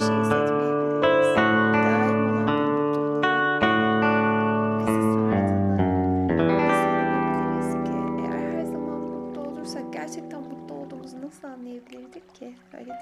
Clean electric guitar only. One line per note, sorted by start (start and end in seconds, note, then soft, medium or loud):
0.00 0.31 A2 medium
0.00 0.30 D3 medium
0.00 1.73 D4 soft
0.00 1.02 E4 soft
0.31 2.47 D3 medium
1.03 1.37 E4 soft
1.37 2.46 A2 medium
1.37 3.22 F#4 medium
1.74 4.02 D4 soft
2.48 6.29 D3 medium
3.23 3.57 F#4 soft
3.62 4.86 A2 medium
3.62 6.23 F#4 medium
4.02 6.23 D4 soft
4.88 5.32 A2 soft
5.32 5.79 G2 soft
5.79 6.28 F#2 soft
6.30 11.02 E2 soft
6.39 11.11 E3 soft
6.49 11.21 G3 soft
6.59 11.31 D4 soft
6.69 11.41 G4 soft